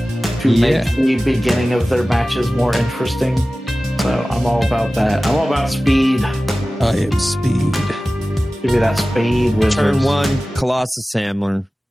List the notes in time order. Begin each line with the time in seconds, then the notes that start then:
Already playing: A#3 D4 F4 C5 D5
0.09 A#2, closed hi-hat
0.24 A#1, snare, clap, closed hi-hat
0.56 A#1, closed hi-hat
0.71 A#1, closed hi-hat
0.87 A#2 C5, kick, closed hi-hat
1.03 closed hi-hat
1.18 A#1, closed hi-hat
1.34 A#1, closed hi-hat
1.49 F2, snare, clap, closed hi-hat
1.65 closed hi-hat
1.80 F2, kick, open hi-hat
1.96 F2, closed hi-hat
2.12 C2 G3 C4 G4, kick, closed hi-hat
2.28 C2, closed hi-hat
2.42 C2, closed hi-hat
2.59 C2, closed hi-hat
2.74 C2 A#4, snare, clap, closed hi-hat
3.05 C2, kick, closed hi-hat
3.21 C2, closed hi-hat
3.37 C2, kick, closed hi-hat
3.53 closed hi-hat
3.68 C2 C5, closed hi-hat
3.84 C2, closed hi-hat
3.99 C2, snare, clap, closed hi-hat
4.31 C2, open hi-hat
4.46 C2, closed hi-hat
4.62 C2 C5, kick, closed hi-hat
4.78 C2, closed hi-hat
4.93 C2, closed hi-hat
5.09 G1, closed hi-hat
5.24 C2, snare, clap, closed hi-hat
5.56 C2, closed hi-hat
5.71 C2, closed hi-hat
5.87 G1 G4, kick, closed hi-hat
6.02 closed hi-hat
6.18 C2, closed hi-hat
6.33 C2, closed hi-hat
6.49 G1, snare, clap, closed hi-hat
6.81 G1, kick, open hi-hat
6.96 G1, closed hi-hat
7.12 G1 D4 F4 A#4 D5, kick, closed hi-hat
7.27 G1, closed hi-hat
7.43 G1, closed hi-hat
7.59 G1, closed hi-hat
7.74 G1 G4, snare, clap, closed hi-hat
8.05 G1, kick, closed hi-hat
8.21 G1, closed hi-hat
8.37 G1, kick, closed hi-hat
8.52 closed hi-hat
8.68 G1 A#4, closed hi-hat
8.84 G1, closed hi-hat
8.98 G1, snare, clap, closed hi-hat
9.31 G1, open hi-hat
9.46 G1, closed hi-hat
9.61 G1 G4 C5, kick, closed hi-hat
9.78 G1, closed hi-hat
9.93 G1, closed hi-hat
10.09 G2, closed hi-hat
10.24 G1, snare, clap, closed hi-hat
10.40 closed hi-hat
10.55 G1, kick, closed hi-hat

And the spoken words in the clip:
to Yeah. make the beginning of their matches more interesting. So I'm all about that. I'm all about speed. I am speed. Give me that speed wizards. Turn one, Colossus Hammer.